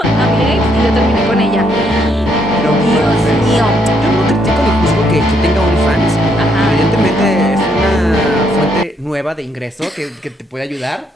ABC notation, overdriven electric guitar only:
X:1
M:4/4
L:1/16
Q:1/4=81
K:none
V:1 name="Overdriven electric guitar"
[A,,E,G,^CE]3 [G,CE] [A,,E,G,CE]2 [G,,D,G,_B,D]3 [G,B,D] [D,G,B,D]2 [G,,D,G,B,D]3 [G,B,D] | [A,,E,G,^CE]3 [G,CE] [A,,E,G,CE]2 [E,G,CE]2 [D,A,DF] [A,DF] [D,A,DF]2 [D,A,DF]3 [A,DF] | [A,,E,G,^CE]3 [G,CE] [A,,E,G,CE]2 [G,,D,G,_B,D]3 [G,B,D] [D,G,B,D]2 [G,,D,G,B,D]3 [G,B,D] |]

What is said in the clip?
a mi ex y yo terminé con ella. No Dios mames. mío. Yo no critico ni juzgo que, que tenga OnlyFans. Ajá, Evidentemente es una fuente nueva de ingreso que, que te puede ayudar.